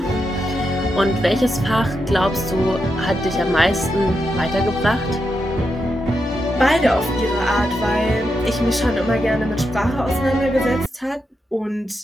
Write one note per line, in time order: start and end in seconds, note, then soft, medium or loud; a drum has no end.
0.00 2.10 F#1 medium
0.00 2.04 F#3 medium
0.00 0.55 C#4 soft
0.00 1.85 C#4 medium
0.00 2.04 C#4 medium
0.00 2.04 F#4 medium
0.00 0.55 C#5 soft
0.00 2.04 C#5 medium
0.00 1.83 E5 soft
0.08 0.16 F#1 medium
0.08 0.17 F#2 medium
0.08 0.23 F#3 medium
0.08 0.32 A3 medium
0.08 1.80 F#4 medium
0.08 1.84 A4 medium
0.08 1.83 F#5 medium
0.08 taiko medium
0.33 0.42 F#1 soft
0.33 0.41 F#2 soft
0.33 0.42 A3 soft
0.33 0.48 C#4 medium
0.58 0.67 F#1 soft
0.58 1.05 F#2 medium
0.58 0.67 A3 soft
0.58 0.74 C#4 medium
0.83 0.91 F#1 medium
0.83 0.99 F#3 medium
0.83 1.07 A3 medium
0.83 taiko medium
1.08 1.16 F#1 soft
1.08 1.33 A2 medium
1.08 1.17 A3 soft
1.08 1.24 A3 medium
1.33 1.46 B2 soft
1.33 taiko high medium
1.47 1.59 C#3 soft
1.58 1.66 F#1 medium
1.58 2.07 D3 medium
1.58 1.74 F#3 medium
1.58 1.82 A3 medium
1.58 taiko low-mid medium
1.83 1.91 F#1 soft
1.83 1.91 A3 soft
1.83 1.99 C#4 medium
1.83 3.30 E4 soft
1.83 3.29 E5 soft
1.83 taiko low medium
2.08 6.10 E1 medium
2.08 2.17 E1 medium
2.08 2.16 E2 medium
2.08 2.24 E3 medium
2.08 6.08 G3 medium
2.08 6.07 B3 medium
2.08 2.31 B3 medium
2.08 2.55 B3 medium
2.08 6.04 E4 medium
2.08 6.08 E4 medium
2.08 4.55 G4 medium
2.08 2.55 B4 medium
2.08 6.08 E5 medium
2.08 taiko medium
2.33 2.42 E1 soft
2.33 2.41 E2 soft
2.33 2.41 B3 soft
2.33 2.49 B3 medium
2.58 2.66 E1 soft
2.58 2.66 E2 soft
2.58 2.66 B3 soft
2.58 2.74 B3 medium
2.58 2.84 D4 medium
2.58 2.84 D5 medium
2.83 2.92 E1 medium
2.83 2.91 E2 medium
2.83 2.99 E3 medium
2.83 3.06 B3 medium
2.83 2.96 E4 medium
2.83 2.96 E5 medium
2.83 taiko medium
2.96 3.09 F#4 medium
2.96 3.09 F#5 medium
3.08 3.17 E1 soft
3.08 3.16 E2 soft
3.08 3.24 G3 medium
3.08 3.16 B3 soft
3.08 3.84 G4 medium
3.08 3.84 G5 medium
3.33 4.79 B3 soft
3.33 4.80 B4 medium
3.58 3.67 E1 medium
3.58 3.66 E2 medium
3.58 3.73 E3 medium
3.58 3.82 B3 medium
3.58 taiko medium
3.83 3.92 E1 medium
3.83 3.91 E2 soft
3.83 3.91 B3 medium
3.83 3.98 B3 medium
3.83 4.08 A4 medium
3.83 4.09 A5 medium
4.08 4.16 E1 medium
4.08 4.16 E2 medium
4.08 4.23 E3 medium
4.08 4.31 B3 medium
4.08 5.06 G4 medium
4.08 5.09 G5 loud
4.08 taiko medium
4.33 4.42 E1 medium
4.33 4.41 E2 medium
4.33 4.41 B3 medium
4.33 4.48 B3 medium
4.58 4.67 E1 medium
4.58 4.67 E2 medium
4.58 4.74 B3 medium
4.58 4.67 B3 medium
4.58 5.07 B4 medium
4.83 4.92 E1 medium
4.83 4.91 E2 medium
4.83 4.99 E3 medium
4.83 5.06 B3 medium
4.83 taiko medium
5.07 5.16 E1 medium
5.07 5.16 E2 medium
5.07 5.24 G3 medium
5.07 5.83 B3 medium
5.07 5.16 B3 medium
5.07 5.58 G4 medium
5.07 5.83 B4 medium
5.58 5.66 E1 medium
5.58 5.66 E2 medium
5.58 5.73 E3 medium
5.58 5.81 B3 medium
5.58 6.58 E4 medium
5.58 taiko medium
5.82 5.91 E1 medium
5.82 5.91 E2 soft
5.82 5.90 B3 medium
5.82 5.98 B3 medium
6.08 6.16 B1 medium
6.08 10.08 B1 medium
6.08 6.16 B2 medium
6.08 10.08 F#3 medium
6.08 6.23 B3 medium
6.08 10.04 B3 medium
6.08 6.32 B3 medium
6.08 6.55 D4 medium
6.08 10.07 F#4 medium
6.08 9.89 F#4 medium
6.08 10.08 D5 medium
6.08 6.55 D5 medium
6.08 taiko medium
6.33 6.41 B1 medium
6.33 6.41 B2 medium
6.33 6.42 B3 medium
6.33 6.48 F#4 medium
6.58 6.66 B1 medium
6.58 6.66 B2 medium
6.58 6.66 B3 medium
6.58 7.07 D4 medium
6.58 6.73 F#4 medium
6.58 6.83 F#4 medium
6.58 6.83 F#5 medium
6.83 6.91 B1 medium
6.83 6.91 B2 medium
6.83 7.07 B3 medium
6.83 6.98 B3 medium
6.83 6.96 G4 medium
6.83 8.30 A4 medium
6.83 6.96 G5 medium
6.83 taiko medium
6.96 7.08 A4 medium
6.96 7.09 A5 medium
7.08 7.17 B1 soft
7.08 7.16 B2 medium
7.08 7.16 B3 medium
7.08 7.23 D4 medium
7.08 7.58 F#4 medium
7.08 8.09 B4 medium
7.08 8.07 B5 loud
7.58 7.66 B1 medium
7.58 7.66 B2 medium
7.58 7.73 B3 medium
7.58 7.82 B3 medium
7.58 8.07 E4 medium
7.58 taiko medium
7.83 7.92 B1 soft
7.83 7.91 B2 soft
7.83 9.29 B3 soft
7.83 7.92 B3 medium
7.83 7.98 F#4 medium
7.83 9.29 B4 medium
8.08 8.17 B1 medium
8.08 8.16 B2 medium
8.08 8.23 B3 medium
8.08 8.32 B3 medium
8.08 9.84 D4 medium
8.08 9.80 D4 medium
8.08 9.83 D5 medium
8.08 taiko medium
8.33 8.42 B1 soft
8.33 8.41 B2 soft
8.33 8.41 B3 soft
8.33 8.48 F#4 medium
8.58 8.66 B1 soft
8.58 8.67 B2 soft
8.58 8.67 B3 soft
8.58 8.73 F#4 medium
8.83 8.91 B1 medium
8.83 8.92 B2 medium
8.83 8.98 B3 medium
8.83 9.07 B3 medium
8.83 taiko medium
9.08 9.17 B1 soft
9.08 9.17 B2 soft
9.08 9.17 B3 medium
9.08 9.23 D4 medium
9.34 taiko mid medium
9.58 9.66 B1 medium
9.58 9.66 B2 medium
9.58 9.73 B3 medium
9.58 9.82 B3 medium
9.58 taiko mid medium
9.83 9.92 B1 soft
9.83 9.92 B2 soft
9.83 9.92 B3 soft
9.83 9.98 F#4 medium
9.83 taiko low medium
10.08 10.86 F#1 medium
10.08 10.53 F#2 medium
10.08 10.23 F#3 medium
10.08 10.86 F#3 medium
10.08 10.16 A3 medium
10.08 10.55 C#4 medium
10.08 10.86 C#4 medium
10.08 10.55 C#4 medium
10.08 10.16 F#4 medium
10.08 10.86 F#4 medium
10.08 10.86 C#5 medium
10.08 10.16 C#5 medium
10.08 10.16 F#5 medium
10.08 taiko medium
10.33 10.42 A3 soft
10.33 10.48 C#4 medium
10.33 10.41 F#4 soft
10.33 10.42 C#5 medium
10.33 10.42 F#5 medium
10.58 10.86 F#2 medium
10.58 10.66 A3 medium
10.58 10.73 C#4 medium
10.58 10.84 E4 medium
10.58 10.66 F#4 medium
10.58 10.67 C#5 medium
10.58 10.67 F#5 soft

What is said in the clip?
Und welches Fach glaubst du hat dich am meisten weitergebracht? Beide auf ihre Art, weil ich mich schon immer gerne mit Sprache auseinandergesetzt habe und